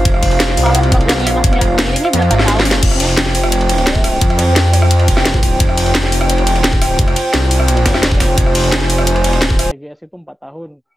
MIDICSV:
0, 0, Header, 1, 4, 480
1, 0, Start_track
1, 0, Key_signature, -4, "minor"
1, 0, Tempo, 346821
1, 73, Time_signature, 4, 2, 24, 8
1, 13444, End_track
2, 0, Start_track
2, 0, Title_t, "Analog synth pad"
2, 0, Program_c, 0, 89
2, 0, Note_on_c, 0, 65, 83
2, 0, Note_on_c, 0, 72, 77
2, 0, Note_on_c, 0, 77, 93
2, 3858, Note_off_c, 0, 65, 0
2, 3858, Note_off_c, 0, 72, 0
2, 3881, Note_off_c, 0, 77, 0
2, 3913, Note_on_c, 0, 65, 85
2, 3913, Note_on_c, 0, 72, 78
2, 3913, Note_on_c, 0, 79, 97
2, 11562, Note_off_c, 0, 79, 0
2, 11593, Note_on_c, 0, 80, 92
2, 13444, Note_off_c, 0, 65, 0
2, 13444, Note_off_c, 0, 72, 0
2, 13444, Note_off_c, 0, 80, 0
2, 13444, End_track
3, 0, Start_track
3, 0, Title_t, "Detuned saw bass"
3, 0, Program_c, 1, 39
3, 72, Note_on_c, 1, 29, 100
3, 773, Note_off_c, 1, 29, 0
3, 793, Note_on_c, 1, 36, 98
3, 1624, Note_off_c, 1, 36, 0
3, 1624, Note_on_c, 1, 35, 98
3, 1974, Note_off_c, 1, 35, 0
3, 1993, Note_on_c, 1, 29, 99
3, 2694, Note_off_c, 1, 29, 0
3, 2953, Note_on_c, 1, 41, 102
3, 3174, Note_off_c, 1, 41, 0
3, 3193, Note_on_c, 1, 32, 98
3, 3894, Note_off_c, 1, 32, 0
3, 3913, Note_on_c, 1, 29, 96
3, 5814, Note_off_c, 1, 29, 0
3, 5833, Note_on_c, 1, 41, 94
3, 7014, Note_off_c, 1, 41, 0
3, 7033, Note_on_c, 1, 29, 105
3, 7734, Note_off_c, 1, 29, 0
3, 7753, Note_on_c, 1, 29, 103
3, 9123, Note_off_c, 1, 29, 0
3, 9123, Note_on_c, 1, 27, 103
3, 9428, Note_off_c, 1, 27, 0
3, 9428, Note_on_c, 1, 25, 103
3, 9654, Note_off_c, 1, 25, 0
3, 9673, Note_on_c, 1, 29, 96
3, 9894, Note_off_c, 1, 29, 0
3, 10153, Note_on_c, 1, 36, 101
3, 10854, Note_off_c, 1, 36, 0
3, 10873, Note_on_c, 1, 29, 98
3, 11334, Note_off_c, 1, 29, 0
3, 11353, Note_on_c, 1, 29, 99
3, 11574, Note_off_c, 1, 29, 0
3, 11593, Note_on_c, 1, 29, 96
3, 12963, Note_off_c, 1, 29, 0
3, 12963, Note_on_c, 1, 27, 96
3, 13268, Note_off_c, 1, 27, 0
3, 13268, Note_on_c, 1, 25, 96
3, 13444, Note_off_c, 1, 25, 0
3, 13444, End_track
4, 0, Start_track
4, 0, Title_t, "Drums"
4, 73, Note_on_c, 9, 36, 114
4, 73, Note_on_c, 9, 42, 101
4, 73, Note_on_c, 9, 51, 94
4, 193, Note_on_c, 9, 37, 33
4, 211, Note_off_c, 9, 36, 0
4, 211, Note_off_c, 9, 42, 0
4, 212, Note_off_c, 9, 51, 0
4, 313, Note_on_c, 9, 36, 58
4, 313, Note_on_c, 9, 42, 69
4, 313, Note_on_c, 9, 46, 81
4, 331, Note_off_c, 9, 37, 0
4, 433, Note_on_c, 9, 51, 45
4, 451, Note_off_c, 9, 36, 0
4, 451, Note_off_c, 9, 42, 0
4, 451, Note_off_c, 9, 46, 0
4, 553, Note_off_c, 9, 51, 0
4, 553, Note_on_c, 9, 38, 118
4, 553, Note_on_c, 9, 42, 103
4, 553, Note_on_c, 9, 51, 83
4, 673, Note_off_c, 9, 38, 0
4, 673, Note_on_c, 9, 38, 35
4, 692, Note_off_c, 9, 42, 0
4, 692, Note_off_c, 9, 51, 0
4, 793, Note_on_c, 9, 46, 80
4, 794, Note_off_c, 9, 46, 0
4, 794, Note_on_c, 9, 46, 71
4, 812, Note_off_c, 9, 38, 0
4, 913, Note_on_c, 9, 37, 47
4, 914, Note_on_c, 9, 51, 43
4, 932, Note_off_c, 9, 46, 0
4, 1033, Note_off_c, 9, 51, 0
4, 1033, Note_on_c, 9, 42, 104
4, 1033, Note_on_c, 9, 51, 89
4, 1051, Note_off_c, 9, 37, 0
4, 1154, Note_off_c, 9, 51, 0
4, 1154, Note_on_c, 9, 51, 43
4, 1172, Note_off_c, 9, 42, 0
4, 1273, Note_off_c, 9, 51, 0
4, 1273, Note_on_c, 9, 36, 107
4, 1273, Note_on_c, 9, 42, 69
4, 1273, Note_on_c, 9, 51, 72
4, 1393, Note_off_c, 9, 51, 0
4, 1393, Note_on_c, 9, 51, 45
4, 1411, Note_off_c, 9, 36, 0
4, 1411, Note_off_c, 9, 42, 0
4, 1513, Note_off_c, 9, 51, 0
4, 1513, Note_on_c, 9, 38, 117
4, 1513, Note_on_c, 9, 42, 100
4, 1513, Note_on_c, 9, 51, 85
4, 1633, Note_off_c, 9, 38, 0
4, 1633, Note_on_c, 9, 38, 60
4, 1652, Note_off_c, 9, 42, 0
4, 1652, Note_off_c, 9, 51, 0
4, 1753, Note_on_c, 9, 37, 47
4, 1753, Note_on_c, 9, 46, 87
4, 1754, Note_on_c, 9, 51, 65
4, 1772, Note_off_c, 9, 38, 0
4, 1892, Note_off_c, 9, 37, 0
4, 1892, Note_off_c, 9, 46, 0
4, 1892, Note_off_c, 9, 51, 0
4, 1993, Note_on_c, 9, 36, 115
4, 1993, Note_on_c, 9, 42, 109
4, 1994, Note_on_c, 9, 51, 91
4, 2113, Note_off_c, 9, 51, 0
4, 2113, Note_on_c, 9, 51, 45
4, 2114, Note_on_c, 9, 37, 37
4, 2131, Note_off_c, 9, 36, 0
4, 2131, Note_off_c, 9, 42, 0
4, 2233, Note_off_c, 9, 51, 0
4, 2233, Note_on_c, 9, 36, 64
4, 2233, Note_on_c, 9, 42, 72
4, 2233, Note_on_c, 9, 51, 77
4, 2252, Note_off_c, 9, 37, 0
4, 2371, Note_off_c, 9, 36, 0
4, 2372, Note_off_c, 9, 42, 0
4, 2372, Note_off_c, 9, 51, 0
4, 2473, Note_on_c, 9, 38, 121
4, 2473, Note_on_c, 9, 42, 103
4, 2473, Note_on_c, 9, 51, 90
4, 2612, Note_off_c, 9, 38, 0
4, 2612, Note_off_c, 9, 42, 0
4, 2612, Note_off_c, 9, 51, 0
4, 2713, Note_on_c, 9, 46, 78
4, 2713, Note_on_c, 9, 51, 69
4, 2834, Note_on_c, 9, 37, 47
4, 2852, Note_off_c, 9, 46, 0
4, 2852, Note_off_c, 9, 51, 0
4, 2953, Note_on_c, 9, 42, 104
4, 2953, Note_on_c, 9, 51, 85
4, 2972, Note_off_c, 9, 37, 0
4, 3073, Note_off_c, 9, 51, 0
4, 3073, Note_on_c, 9, 51, 40
4, 3092, Note_off_c, 9, 42, 0
4, 3194, Note_off_c, 9, 51, 0
4, 3194, Note_on_c, 9, 42, 69
4, 3194, Note_on_c, 9, 51, 61
4, 3313, Note_on_c, 9, 37, 50
4, 3313, Note_on_c, 9, 38, 39
4, 3314, Note_off_c, 9, 51, 0
4, 3314, Note_on_c, 9, 51, 41
4, 3332, Note_off_c, 9, 42, 0
4, 3433, Note_off_c, 9, 38, 0
4, 3433, Note_off_c, 9, 51, 0
4, 3433, Note_on_c, 9, 38, 103
4, 3433, Note_on_c, 9, 42, 106
4, 3433, Note_on_c, 9, 51, 83
4, 3452, Note_off_c, 9, 37, 0
4, 3554, Note_off_c, 9, 38, 0
4, 3554, Note_on_c, 9, 38, 51
4, 3572, Note_off_c, 9, 42, 0
4, 3572, Note_off_c, 9, 51, 0
4, 3593, Note_off_c, 9, 38, 0
4, 3593, Note_on_c, 9, 38, 75
4, 3673, Note_on_c, 9, 46, 77
4, 3673, Note_on_c, 9, 51, 65
4, 3732, Note_off_c, 9, 38, 0
4, 3753, Note_on_c, 9, 38, 98
4, 3812, Note_off_c, 9, 46, 0
4, 3812, Note_off_c, 9, 51, 0
4, 3892, Note_off_c, 9, 38, 0
4, 3913, Note_on_c, 9, 36, 124
4, 3913, Note_on_c, 9, 42, 104
4, 3913, Note_on_c, 9, 49, 110
4, 3913, Note_on_c, 9, 51, 91
4, 4033, Note_on_c, 9, 37, 36
4, 4051, Note_off_c, 9, 42, 0
4, 4051, Note_off_c, 9, 49, 0
4, 4052, Note_off_c, 9, 36, 0
4, 4052, Note_off_c, 9, 51, 0
4, 4153, Note_on_c, 9, 42, 69
4, 4153, Note_on_c, 9, 46, 87
4, 4153, Note_on_c, 9, 51, 74
4, 4172, Note_off_c, 9, 37, 0
4, 4273, Note_off_c, 9, 51, 0
4, 4273, Note_on_c, 9, 51, 48
4, 4292, Note_off_c, 9, 42, 0
4, 4292, Note_off_c, 9, 46, 0
4, 4393, Note_off_c, 9, 51, 0
4, 4393, Note_on_c, 9, 38, 124
4, 4393, Note_on_c, 9, 42, 102
4, 4393, Note_on_c, 9, 51, 88
4, 4513, Note_off_c, 9, 38, 0
4, 4513, Note_on_c, 9, 38, 40
4, 4532, Note_off_c, 9, 42, 0
4, 4532, Note_off_c, 9, 51, 0
4, 4633, Note_on_c, 9, 46, 76
4, 4633, Note_on_c, 9, 51, 74
4, 4634, Note_off_c, 9, 51, 0
4, 4634, Note_on_c, 9, 51, 72
4, 4651, Note_off_c, 9, 38, 0
4, 4753, Note_off_c, 9, 51, 0
4, 4753, Note_on_c, 9, 37, 51
4, 4753, Note_on_c, 9, 51, 44
4, 4771, Note_off_c, 9, 46, 0
4, 4873, Note_on_c, 9, 42, 103
4, 4874, Note_off_c, 9, 51, 0
4, 4874, Note_on_c, 9, 51, 88
4, 4892, Note_off_c, 9, 37, 0
4, 4993, Note_off_c, 9, 51, 0
4, 4993, Note_on_c, 9, 51, 45
4, 5012, Note_off_c, 9, 42, 0
4, 5113, Note_off_c, 9, 51, 0
4, 5113, Note_on_c, 9, 42, 74
4, 5113, Note_on_c, 9, 51, 73
4, 5114, Note_off_c, 9, 51, 0
4, 5114, Note_on_c, 9, 51, 73
4, 5233, Note_off_c, 9, 51, 0
4, 5233, Note_on_c, 9, 51, 45
4, 5252, Note_off_c, 9, 42, 0
4, 5353, Note_off_c, 9, 51, 0
4, 5353, Note_on_c, 9, 38, 113
4, 5353, Note_on_c, 9, 42, 100
4, 5353, Note_on_c, 9, 51, 86
4, 5473, Note_off_c, 9, 38, 0
4, 5473, Note_on_c, 9, 36, 104
4, 5473, Note_on_c, 9, 38, 56
4, 5491, Note_off_c, 9, 42, 0
4, 5491, Note_off_c, 9, 51, 0
4, 5593, Note_on_c, 9, 37, 52
4, 5593, Note_on_c, 9, 46, 78
4, 5593, Note_on_c, 9, 51, 71
4, 5611, Note_off_c, 9, 36, 0
4, 5612, Note_off_c, 9, 38, 0
4, 5731, Note_off_c, 9, 37, 0
4, 5731, Note_off_c, 9, 46, 0
4, 5731, Note_off_c, 9, 51, 0
4, 5833, Note_on_c, 9, 36, 125
4, 5833, Note_on_c, 9, 42, 98
4, 5833, Note_on_c, 9, 51, 94
4, 5953, Note_off_c, 9, 51, 0
4, 5953, Note_on_c, 9, 37, 36
4, 5953, Note_on_c, 9, 51, 48
4, 5971, Note_off_c, 9, 36, 0
4, 5971, Note_off_c, 9, 42, 0
4, 6073, Note_off_c, 9, 51, 0
4, 6073, Note_on_c, 9, 42, 69
4, 6073, Note_on_c, 9, 51, 74
4, 6092, Note_off_c, 9, 37, 0
4, 6211, Note_off_c, 9, 42, 0
4, 6211, Note_off_c, 9, 51, 0
4, 6312, Note_on_c, 9, 38, 110
4, 6312, Note_on_c, 9, 51, 91
4, 6313, Note_off_c, 9, 38, 0
4, 6313, Note_on_c, 9, 38, 127
4, 6313, Note_on_c, 9, 42, 95
4, 6451, Note_off_c, 9, 51, 0
4, 6452, Note_off_c, 9, 38, 0
4, 6452, Note_off_c, 9, 42, 0
4, 6553, Note_on_c, 9, 46, 77
4, 6553, Note_on_c, 9, 51, 74
4, 6673, Note_on_c, 9, 37, 51
4, 6691, Note_off_c, 9, 46, 0
4, 6691, Note_off_c, 9, 51, 0
4, 6792, Note_on_c, 9, 42, 94
4, 6793, Note_on_c, 9, 51, 94
4, 6811, Note_off_c, 9, 37, 0
4, 6913, Note_off_c, 9, 51, 0
4, 6913, Note_on_c, 9, 51, 46
4, 6931, Note_off_c, 9, 42, 0
4, 7032, Note_off_c, 9, 51, 0
4, 7032, Note_on_c, 9, 42, 68
4, 7032, Note_on_c, 9, 51, 72
4, 7033, Note_off_c, 9, 51, 0
4, 7033, Note_on_c, 9, 36, 68
4, 7033, Note_on_c, 9, 51, 74
4, 7153, Note_on_c, 9, 37, 50
4, 7153, Note_on_c, 9, 38, 42
4, 7171, Note_off_c, 9, 36, 0
4, 7171, Note_off_c, 9, 42, 0
4, 7171, Note_off_c, 9, 51, 0
4, 7272, Note_off_c, 9, 38, 0
4, 7272, Note_on_c, 9, 38, 118
4, 7272, Note_on_c, 9, 51, 89
4, 7273, Note_off_c, 9, 38, 0
4, 7273, Note_on_c, 9, 38, 127
4, 7273, Note_on_c, 9, 42, 98
4, 7291, Note_off_c, 9, 37, 0
4, 7393, Note_off_c, 9, 38, 0
4, 7393, Note_on_c, 9, 36, 106
4, 7393, Note_on_c, 9, 38, 51
4, 7411, Note_off_c, 9, 42, 0
4, 7411, Note_off_c, 9, 51, 0
4, 7513, Note_off_c, 9, 36, 0
4, 7513, Note_on_c, 9, 36, 63
4, 7513, Note_on_c, 9, 46, 74
4, 7513, Note_on_c, 9, 51, 73
4, 7531, Note_off_c, 9, 38, 0
4, 7651, Note_off_c, 9, 36, 0
4, 7651, Note_off_c, 9, 46, 0
4, 7651, Note_off_c, 9, 51, 0
4, 7752, Note_on_c, 9, 51, 97
4, 7753, Note_on_c, 9, 36, 127
4, 7753, Note_on_c, 9, 42, 92
4, 7873, Note_on_c, 9, 37, 35
4, 7891, Note_off_c, 9, 36, 0
4, 7891, Note_off_c, 9, 42, 0
4, 7891, Note_off_c, 9, 51, 0
4, 7993, Note_on_c, 9, 42, 64
4, 7993, Note_on_c, 9, 46, 87
4, 7993, Note_on_c, 9, 51, 71
4, 8011, Note_off_c, 9, 37, 0
4, 8113, Note_off_c, 9, 51, 0
4, 8113, Note_on_c, 9, 51, 46
4, 8131, Note_off_c, 9, 42, 0
4, 8131, Note_off_c, 9, 46, 0
4, 8232, Note_off_c, 9, 51, 0
4, 8232, Note_on_c, 9, 38, 123
4, 8232, Note_on_c, 9, 51, 86
4, 8233, Note_off_c, 9, 38, 0
4, 8233, Note_on_c, 9, 38, 125
4, 8233, Note_on_c, 9, 42, 96
4, 8353, Note_off_c, 9, 38, 0
4, 8353, Note_on_c, 9, 38, 41
4, 8371, Note_off_c, 9, 42, 0
4, 8371, Note_off_c, 9, 51, 0
4, 8473, Note_on_c, 9, 46, 82
4, 8473, Note_on_c, 9, 51, 70
4, 8492, Note_off_c, 9, 38, 0
4, 8593, Note_off_c, 9, 51, 0
4, 8593, Note_on_c, 9, 37, 51
4, 8593, Note_on_c, 9, 51, 46
4, 8612, Note_off_c, 9, 46, 0
4, 8713, Note_off_c, 9, 51, 0
4, 8713, Note_on_c, 9, 42, 95
4, 8713, Note_on_c, 9, 51, 95
4, 8731, Note_off_c, 9, 37, 0
4, 8833, Note_off_c, 9, 51, 0
4, 8833, Note_on_c, 9, 51, 44
4, 8851, Note_off_c, 9, 42, 0
4, 8952, Note_off_c, 9, 51, 0
4, 8952, Note_on_c, 9, 42, 66
4, 8952, Note_on_c, 9, 51, 69
4, 8953, Note_off_c, 9, 51, 0
4, 8953, Note_on_c, 9, 51, 72
4, 9073, Note_off_c, 9, 51, 0
4, 9073, Note_on_c, 9, 51, 46
4, 9091, Note_off_c, 9, 42, 0
4, 9192, Note_on_c, 9, 38, 127
4, 9192, Note_on_c, 9, 42, 98
4, 9193, Note_off_c, 9, 38, 0
4, 9193, Note_off_c, 9, 51, 0
4, 9193, Note_on_c, 9, 38, 121
4, 9193, Note_on_c, 9, 51, 88
4, 9313, Note_off_c, 9, 38, 0
4, 9313, Note_on_c, 9, 36, 109
4, 9313, Note_on_c, 9, 38, 54
4, 9331, Note_off_c, 9, 42, 0
4, 9331, Note_off_c, 9, 51, 0
4, 9433, Note_on_c, 9, 37, 49
4, 9433, Note_on_c, 9, 46, 84
4, 9433, Note_on_c, 9, 51, 74
4, 9451, Note_off_c, 9, 36, 0
4, 9451, Note_off_c, 9, 38, 0
4, 9571, Note_off_c, 9, 37, 0
4, 9571, Note_off_c, 9, 46, 0
4, 9571, Note_off_c, 9, 51, 0
4, 9673, Note_on_c, 9, 36, 121
4, 9673, Note_on_c, 9, 42, 95
4, 9673, Note_on_c, 9, 51, 90
4, 9793, Note_off_c, 9, 51, 0
4, 9793, Note_on_c, 9, 37, 34
4, 9793, Note_on_c, 9, 51, 48
4, 9811, Note_off_c, 9, 36, 0
4, 9811, Note_off_c, 9, 42, 0
4, 9913, Note_off_c, 9, 51, 0
4, 9913, Note_on_c, 9, 42, 66
4, 9913, Note_on_c, 9, 51, 75
4, 9931, Note_off_c, 9, 37, 0
4, 10052, Note_off_c, 9, 42, 0
4, 10052, Note_off_c, 9, 51, 0
4, 10153, Note_on_c, 9, 38, 111
4, 10153, Note_on_c, 9, 51, 90
4, 10154, Note_off_c, 9, 38, 0
4, 10154, Note_on_c, 9, 38, 127
4, 10154, Note_on_c, 9, 42, 90
4, 10291, Note_off_c, 9, 51, 0
4, 10292, Note_off_c, 9, 38, 0
4, 10292, Note_off_c, 9, 42, 0
4, 10393, Note_on_c, 9, 46, 85
4, 10393, Note_on_c, 9, 51, 74
4, 10514, Note_on_c, 9, 37, 47
4, 10532, Note_off_c, 9, 46, 0
4, 10532, Note_off_c, 9, 51, 0
4, 10633, Note_on_c, 9, 51, 88
4, 10634, Note_on_c, 9, 42, 90
4, 10652, Note_off_c, 9, 37, 0
4, 10753, Note_off_c, 9, 51, 0
4, 10753, Note_on_c, 9, 51, 45
4, 10773, Note_off_c, 9, 42, 0
4, 10873, Note_off_c, 9, 51, 0
4, 10873, Note_on_c, 9, 36, 68
4, 10873, Note_on_c, 9, 38, 109
4, 10873, Note_on_c, 9, 51, 79
4, 10874, Note_off_c, 9, 51, 0
4, 10874, Note_on_c, 9, 42, 65
4, 10874, Note_on_c, 9, 51, 74
4, 10994, Note_off_c, 9, 38, 0
4, 10994, Note_on_c, 9, 37, 50
4, 10994, Note_on_c, 9, 38, 40
4, 11011, Note_off_c, 9, 36, 0
4, 11012, Note_off_c, 9, 42, 0
4, 11012, Note_off_c, 9, 51, 0
4, 11113, Note_off_c, 9, 38, 0
4, 11113, Note_on_c, 9, 38, 113
4, 11113, Note_on_c, 9, 51, 93
4, 11114, Note_off_c, 9, 38, 0
4, 11114, Note_on_c, 9, 38, 127
4, 11114, Note_on_c, 9, 42, 96
4, 11132, Note_off_c, 9, 37, 0
4, 11233, Note_off_c, 9, 38, 0
4, 11233, Note_on_c, 9, 36, 111
4, 11233, Note_on_c, 9, 38, 52
4, 11251, Note_off_c, 9, 51, 0
4, 11252, Note_off_c, 9, 42, 0
4, 11353, Note_off_c, 9, 36, 0
4, 11353, Note_off_c, 9, 38, 0
4, 11353, Note_on_c, 9, 36, 59
4, 11353, Note_on_c, 9, 38, 104
4, 11353, Note_on_c, 9, 46, 80
4, 11353, Note_on_c, 9, 51, 77
4, 11491, Note_off_c, 9, 36, 0
4, 11491, Note_off_c, 9, 38, 0
4, 11492, Note_off_c, 9, 46, 0
4, 11492, Note_off_c, 9, 51, 0
4, 11593, Note_on_c, 9, 36, 115
4, 11593, Note_on_c, 9, 42, 94
4, 11593, Note_on_c, 9, 51, 94
4, 11714, Note_on_c, 9, 37, 32
4, 11731, Note_off_c, 9, 36, 0
4, 11731, Note_off_c, 9, 51, 0
4, 11732, Note_off_c, 9, 42, 0
4, 11833, Note_on_c, 9, 46, 89
4, 11834, Note_on_c, 9, 42, 65
4, 11834, Note_on_c, 9, 51, 78
4, 11852, Note_off_c, 9, 37, 0
4, 11953, Note_off_c, 9, 51, 0
4, 11953, Note_on_c, 9, 51, 47
4, 11972, Note_off_c, 9, 42, 0
4, 11972, Note_off_c, 9, 46, 0
4, 12073, Note_off_c, 9, 51, 0
4, 12073, Note_on_c, 9, 38, 110
4, 12073, Note_on_c, 9, 51, 87
4, 12074, Note_off_c, 9, 38, 0
4, 12074, Note_on_c, 9, 38, 122
4, 12074, Note_on_c, 9, 42, 93
4, 12194, Note_off_c, 9, 38, 0
4, 12194, Note_on_c, 9, 38, 39
4, 12211, Note_off_c, 9, 51, 0
4, 12212, Note_off_c, 9, 42, 0
4, 12313, Note_on_c, 9, 46, 86
4, 12313, Note_on_c, 9, 51, 70
4, 12332, Note_off_c, 9, 38, 0
4, 12433, Note_off_c, 9, 51, 0
4, 12433, Note_on_c, 9, 51, 46
4, 12434, Note_on_c, 9, 37, 48
4, 12452, Note_off_c, 9, 46, 0
4, 12553, Note_on_c, 9, 42, 94
4, 12554, Note_off_c, 9, 51, 0
4, 12554, Note_on_c, 9, 51, 91
4, 12572, Note_off_c, 9, 37, 0
4, 12674, Note_off_c, 9, 51, 0
4, 12674, Note_on_c, 9, 51, 48
4, 12692, Note_off_c, 9, 42, 0
4, 12793, Note_off_c, 9, 51, 0
4, 12793, Note_on_c, 9, 42, 63
4, 12793, Note_on_c, 9, 51, 71
4, 12914, Note_off_c, 9, 51, 0
4, 12914, Note_on_c, 9, 51, 44
4, 12931, Note_off_c, 9, 42, 0
4, 13033, Note_off_c, 9, 51, 0
4, 13033, Note_on_c, 9, 38, 123
4, 13033, Note_on_c, 9, 42, 90
4, 13033, Note_on_c, 9, 51, 86
4, 13153, Note_on_c, 9, 36, 101
4, 13154, Note_off_c, 9, 38, 0
4, 13154, Note_on_c, 9, 38, 54
4, 13172, Note_off_c, 9, 42, 0
4, 13172, Note_off_c, 9, 51, 0
4, 13273, Note_on_c, 9, 37, 47
4, 13273, Note_on_c, 9, 46, 87
4, 13273, Note_on_c, 9, 51, 66
4, 13291, Note_off_c, 9, 36, 0
4, 13292, Note_off_c, 9, 38, 0
4, 13411, Note_off_c, 9, 37, 0
4, 13411, Note_off_c, 9, 46, 0
4, 13412, Note_off_c, 9, 51, 0
4, 13444, End_track
0, 0, End_of_file